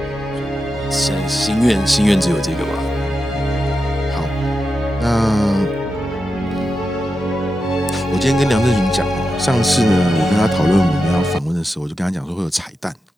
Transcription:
Already playing: double bass section C#2, synth drone C#2, cello section C#3, felt piano C#4 C#5, viola section D#4 G#4, violin section G#4 C#5, glass harmonica G#4 C#5 D#5, impact
0.32 viola section D#4 G#4, violin section F5
0.74 double bass section C#2, cello section C#3, viola section D#4 G#4, violin section A#5
1.17 viola section D#4 G#4, violin section G#5
1.60 double bass section C#2, cello section C#3, viola section D#4 G#4, violin section C#5
2.04 viola section D#4 G#4, violin section B4
2.46 double bass section C#2, synth drone C#2, cello section C#3, viola section D#4 G#4, glass harmonica G#4 C#5 D#5, violin section A#4 F5
2.90 viola section D#4 G#4, violin section G#4
3.32 double bass section C#2, cello section C#3, viola section D#4 G#4, violin section A#4
3.75 viola section D#4 G#4
4.18 double bass section C#2, cello section C#3, viola section D#4 G#4, violin section G#4
4.61 viola section D#4 G#4, violin section C#5
5.03 double bass section C#2, cello section C#3, viola section D#4 G#4, violin section A#4
5.46 viola section D#4 G#4
5.89 double bass section F#1, synth drone F#1, cello section F#2, viola section C#4 A4, glass harmonica F#4 C#5 F#5, violin section A4
6.32 viola section A3 C#4, violin section G#4 C#5
6.74 double bass section F#1, cello section F#2, viola section C#4 A4, violin section A4
7.18 viola section C#4 A4, violin section B4
7.60 double bass section F#1, cello section F#2, viola section C#4 A4, violin section C#5 A5
8.02 viola section C#4 A4, violin section G#5
8.46 double bass section F#1, cello section F#2, viola section C#4 A4, felt piano F6
8.89 viola section C#4 A4
9.31 synth drone F#1, double bass section F#1, cello section F#2, viola section C#4 A4, glass harmonica A4 C#5 F#5, violin section D#5 F#5
9.75 viola section C#4 A4
10.17 double bass section F#1, cello section F#2, viola section C#4 A4, violin section C#5
10.61 viola section C#4 A4
11.02 double bass section F#1, cello section F#2, viola section C#4 A4, violin section D#5

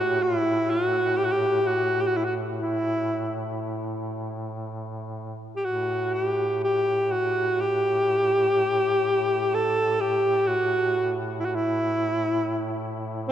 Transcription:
Already playing: duduk A2, alto saxophone F#4
0.23 alto saxophone E4
0.70 alto saxophone F#4
1.17 alto saxophone G4
1.24 alto saxophone F#4
1.32 alto saxophone G4
1.67 alto saxophone F#4
2.01 alto saxophone G4
2.07 alto saxophone F#4
2.17 alto saxophone E4
2.25 alto saxophone F#4
2.62 alto saxophone E4
5.56 alto saxophone G4
5.65 duduk A2, alto saxophone F#4
6.13 alto saxophone G4
6.63 alto saxophone G4
7.11 alto saxophone F#4
7.60 alto saxophone G4
9.54 alto saxophone A4
10.00 alto saxophone G4
10.47 alto saxophone F#4
11.39 alto saxophone E4
11.45 alto saxophone F#4
11.55 alto saxophone E4

